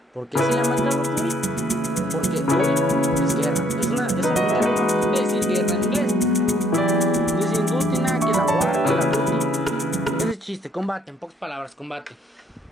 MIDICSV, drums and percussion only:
0, 0, Header, 1, 2, 480
1, 0, Start_track
1, 0, Tempo, 530973
1, 337, Time_signature, 4, 2, 24, 8
1, 9323, End_track
2, 0, Start_track
2, 0, Title_t, "Drums"
2, 337, Note_on_c, 9, 82, 56
2, 428, Note_off_c, 9, 82, 0
2, 462, Note_on_c, 9, 63, 58
2, 465, Note_on_c, 9, 82, 52
2, 552, Note_off_c, 9, 63, 0
2, 556, Note_off_c, 9, 82, 0
2, 580, Note_on_c, 9, 82, 71
2, 670, Note_off_c, 9, 82, 0
2, 698, Note_on_c, 9, 82, 48
2, 707, Note_on_c, 9, 63, 77
2, 788, Note_off_c, 9, 82, 0
2, 798, Note_off_c, 9, 63, 0
2, 823, Note_on_c, 9, 82, 64
2, 914, Note_off_c, 9, 82, 0
2, 941, Note_on_c, 9, 82, 50
2, 1031, Note_off_c, 9, 82, 0
2, 1059, Note_on_c, 9, 63, 69
2, 1060, Note_on_c, 9, 82, 76
2, 1149, Note_off_c, 9, 63, 0
2, 1151, Note_off_c, 9, 82, 0
2, 1176, Note_on_c, 9, 82, 59
2, 1266, Note_off_c, 9, 82, 0
2, 1294, Note_on_c, 9, 64, 61
2, 1296, Note_on_c, 9, 82, 78
2, 1384, Note_off_c, 9, 64, 0
2, 1387, Note_off_c, 9, 82, 0
2, 1416, Note_on_c, 9, 63, 65
2, 1426, Note_on_c, 9, 82, 47
2, 1506, Note_off_c, 9, 63, 0
2, 1516, Note_off_c, 9, 82, 0
2, 1537, Note_on_c, 9, 63, 74
2, 1538, Note_on_c, 9, 82, 76
2, 1628, Note_off_c, 9, 63, 0
2, 1629, Note_off_c, 9, 82, 0
2, 1665, Note_on_c, 9, 63, 53
2, 1665, Note_on_c, 9, 82, 49
2, 1755, Note_off_c, 9, 63, 0
2, 1755, Note_off_c, 9, 82, 0
2, 1776, Note_on_c, 9, 82, 64
2, 1783, Note_on_c, 9, 64, 69
2, 1866, Note_off_c, 9, 82, 0
2, 1874, Note_off_c, 9, 64, 0
2, 1902, Note_on_c, 9, 82, 52
2, 1993, Note_off_c, 9, 82, 0
2, 2016, Note_on_c, 9, 63, 70
2, 2016, Note_on_c, 9, 64, 69
2, 2024, Note_on_c, 9, 82, 96
2, 2107, Note_off_c, 9, 63, 0
2, 2107, Note_off_c, 9, 64, 0
2, 2114, Note_off_c, 9, 82, 0
2, 2135, Note_on_c, 9, 82, 45
2, 2225, Note_off_c, 9, 82, 0
2, 2257, Note_on_c, 9, 82, 57
2, 2347, Note_off_c, 9, 82, 0
2, 2380, Note_on_c, 9, 63, 57
2, 2386, Note_on_c, 9, 82, 52
2, 2470, Note_off_c, 9, 63, 0
2, 2476, Note_off_c, 9, 82, 0
2, 2499, Note_on_c, 9, 82, 74
2, 2589, Note_off_c, 9, 82, 0
2, 2616, Note_on_c, 9, 82, 51
2, 2626, Note_on_c, 9, 63, 78
2, 2707, Note_off_c, 9, 82, 0
2, 2716, Note_off_c, 9, 63, 0
2, 2742, Note_on_c, 9, 82, 65
2, 2832, Note_off_c, 9, 82, 0
2, 2861, Note_on_c, 9, 82, 51
2, 2952, Note_off_c, 9, 82, 0
2, 2977, Note_on_c, 9, 63, 69
2, 2981, Note_on_c, 9, 82, 73
2, 3067, Note_off_c, 9, 63, 0
2, 3071, Note_off_c, 9, 82, 0
2, 3098, Note_on_c, 9, 82, 63
2, 3188, Note_off_c, 9, 82, 0
2, 3214, Note_on_c, 9, 64, 61
2, 3217, Note_on_c, 9, 82, 73
2, 3304, Note_off_c, 9, 64, 0
2, 3307, Note_off_c, 9, 82, 0
2, 3336, Note_on_c, 9, 63, 63
2, 3347, Note_on_c, 9, 82, 49
2, 3426, Note_off_c, 9, 63, 0
2, 3438, Note_off_c, 9, 82, 0
2, 3459, Note_on_c, 9, 63, 77
2, 3459, Note_on_c, 9, 82, 83
2, 3549, Note_off_c, 9, 63, 0
2, 3549, Note_off_c, 9, 82, 0
2, 3585, Note_on_c, 9, 82, 49
2, 3586, Note_on_c, 9, 63, 56
2, 3675, Note_off_c, 9, 82, 0
2, 3676, Note_off_c, 9, 63, 0
2, 3696, Note_on_c, 9, 82, 68
2, 3704, Note_on_c, 9, 64, 69
2, 3787, Note_off_c, 9, 82, 0
2, 3794, Note_off_c, 9, 64, 0
2, 3824, Note_on_c, 9, 82, 52
2, 3914, Note_off_c, 9, 82, 0
2, 3937, Note_on_c, 9, 63, 65
2, 3937, Note_on_c, 9, 64, 68
2, 3945, Note_on_c, 9, 82, 97
2, 4027, Note_off_c, 9, 63, 0
2, 4027, Note_off_c, 9, 64, 0
2, 4035, Note_off_c, 9, 82, 0
2, 4056, Note_on_c, 9, 82, 45
2, 4146, Note_off_c, 9, 82, 0
2, 4178, Note_on_c, 9, 82, 59
2, 4269, Note_off_c, 9, 82, 0
2, 4301, Note_on_c, 9, 63, 59
2, 4307, Note_on_c, 9, 82, 51
2, 4391, Note_off_c, 9, 63, 0
2, 4397, Note_off_c, 9, 82, 0
2, 4420, Note_on_c, 9, 82, 73
2, 4510, Note_off_c, 9, 82, 0
2, 4536, Note_on_c, 9, 82, 51
2, 4546, Note_on_c, 9, 63, 80
2, 4627, Note_off_c, 9, 82, 0
2, 4636, Note_off_c, 9, 63, 0
2, 4663, Note_on_c, 9, 82, 63
2, 4754, Note_off_c, 9, 82, 0
2, 4782, Note_on_c, 9, 82, 52
2, 4873, Note_off_c, 9, 82, 0
2, 4896, Note_on_c, 9, 63, 70
2, 4902, Note_on_c, 9, 82, 74
2, 4986, Note_off_c, 9, 63, 0
2, 4992, Note_off_c, 9, 82, 0
2, 5018, Note_on_c, 9, 82, 62
2, 5108, Note_off_c, 9, 82, 0
2, 5132, Note_on_c, 9, 64, 63
2, 5137, Note_on_c, 9, 82, 77
2, 5222, Note_off_c, 9, 64, 0
2, 5227, Note_off_c, 9, 82, 0
2, 5255, Note_on_c, 9, 63, 65
2, 5266, Note_on_c, 9, 82, 48
2, 5345, Note_off_c, 9, 63, 0
2, 5356, Note_off_c, 9, 82, 0
2, 5377, Note_on_c, 9, 63, 78
2, 5378, Note_on_c, 9, 82, 77
2, 5467, Note_off_c, 9, 63, 0
2, 5468, Note_off_c, 9, 82, 0
2, 5504, Note_on_c, 9, 63, 55
2, 5505, Note_on_c, 9, 82, 49
2, 5595, Note_off_c, 9, 63, 0
2, 5595, Note_off_c, 9, 82, 0
2, 5616, Note_on_c, 9, 82, 66
2, 5623, Note_on_c, 9, 64, 66
2, 5706, Note_off_c, 9, 82, 0
2, 5713, Note_off_c, 9, 64, 0
2, 5742, Note_on_c, 9, 82, 51
2, 5833, Note_off_c, 9, 82, 0
2, 5856, Note_on_c, 9, 63, 67
2, 5856, Note_on_c, 9, 64, 67
2, 5864, Note_on_c, 9, 82, 103
2, 5947, Note_off_c, 9, 63, 0
2, 5947, Note_off_c, 9, 64, 0
2, 5954, Note_off_c, 9, 82, 0
2, 5974, Note_on_c, 9, 82, 44
2, 6065, Note_off_c, 9, 82, 0
2, 6097, Note_on_c, 9, 82, 57
2, 6187, Note_off_c, 9, 82, 0
2, 6222, Note_on_c, 9, 63, 57
2, 6224, Note_on_c, 9, 82, 54
2, 6312, Note_off_c, 9, 63, 0
2, 6315, Note_off_c, 9, 82, 0
2, 6338, Note_on_c, 9, 82, 68
2, 6428, Note_off_c, 9, 82, 0
2, 6455, Note_on_c, 9, 82, 50
2, 6466, Note_on_c, 9, 63, 75
2, 6545, Note_off_c, 9, 82, 0
2, 6557, Note_off_c, 9, 63, 0
2, 6582, Note_on_c, 9, 82, 63
2, 6672, Note_off_c, 9, 82, 0
2, 6701, Note_on_c, 9, 82, 50
2, 6792, Note_off_c, 9, 82, 0
2, 6818, Note_on_c, 9, 63, 68
2, 6821, Note_on_c, 9, 82, 79
2, 6908, Note_off_c, 9, 63, 0
2, 6911, Note_off_c, 9, 82, 0
2, 6936, Note_on_c, 9, 82, 61
2, 7027, Note_off_c, 9, 82, 0
2, 7054, Note_on_c, 9, 64, 63
2, 7057, Note_on_c, 9, 82, 76
2, 7144, Note_off_c, 9, 64, 0
2, 7147, Note_off_c, 9, 82, 0
2, 7175, Note_on_c, 9, 63, 65
2, 7187, Note_on_c, 9, 82, 47
2, 7265, Note_off_c, 9, 63, 0
2, 7278, Note_off_c, 9, 82, 0
2, 7298, Note_on_c, 9, 63, 80
2, 7300, Note_on_c, 9, 82, 79
2, 7388, Note_off_c, 9, 63, 0
2, 7390, Note_off_c, 9, 82, 0
2, 7425, Note_on_c, 9, 63, 53
2, 7425, Note_on_c, 9, 82, 48
2, 7515, Note_off_c, 9, 63, 0
2, 7515, Note_off_c, 9, 82, 0
2, 7536, Note_on_c, 9, 82, 65
2, 7543, Note_on_c, 9, 64, 66
2, 7627, Note_off_c, 9, 82, 0
2, 7633, Note_off_c, 9, 64, 0
2, 7663, Note_on_c, 9, 82, 50
2, 7754, Note_off_c, 9, 82, 0
2, 7777, Note_on_c, 9, 63, 70
2, 7777, Note_on_c, 9, 64, 70
2, 7785, Note_on_c, 9, 82, 102
2, 7867, Note_off_c, 9, 63, 0
2, 7867, Note_off_c, 9, 64, 0
2, 7875, Note_off_c, 9, 82, 0
2, 7896, Note_on_c, 9, 82, 44
2, 7986, Note_off_c, 9, 82, 0
2, 8018, Note_on_c, 9, 82, 57
2, 8109, Note_off_c, 9, 82, 0
2, 8141, Note_on_c, 9, 63, 55
2, 8146, Note_on_c, 9, 82, 53
2, 8231, Note_off_c, 9, 63, 0
2, 8236, Note_off_c, 9, 82, 0
2, 8255, Note_on_c, 9, 37, 77
2, 8261, Note_on_c, 9, 82, 72
2, 8345, Note_off_c, 9, 37, 0
2, 8352, Note_off_c, 9, 82, 0
2, 8378, Note_on_c, 9, 82, 51
2, 8387, Note_on_c, 9, 63, 73
2, 8469, Note_off_c, 9, 82, 0
2, 8477, Note_off_c, 9, 63, 0
2, 8504, Note_on_c, 9, 82, 62
2, 8594, Note_off_c, 9, 82, 0
2, 8622, Note_on_c, 9, 82, 50
2, 8712, Note_off_c, 9, 82, 0
2, 8737, Note_on_c, 9, 37, 95
2, 8737, Note_on_c, 9, 63, 68
2, 8742, Note_on_c, 9, 82, 74
2, 8827, Note_off_c, 9, 63, 0
2, 8828, Note_off_c, 9, 37, 0
2, 8832, Note_off_c, 9, 82, 0
2, 8857, Note_on_c, 9, 82, 58
2, 8948, Note_off_c, 9, 82, 0
2, 8973, Note_on_c, 9, 64, 61
2, 8976, Note_on_c, 9, 82, 75
2, 9064, Note_off_c, 9, 64, 0
2, 9066, Note_off_c, 9, 82, 0
2, 9095, Note_on_c, 9, 63, 64
2, 9099, Note_on_c, 9, 37, 82
2, 9105, Note_on_c, 9, 82, 47
2, 9186, Note_off_c, 9, 63, 0
2, 9189, Note_off_c, 9, 37, 0
2, 9196, Note_off_c, 9, 82, 0
2, 9216, Note_on_c, 9, 63, 80
2, 9218, Note_on_c, 9, 82, 80
2, 9306, Note_off_c, 9, 63, 0
2, 9308, Note_off_c, 9, 82, 0
2, 9323, End_track
0, 0, End_of_file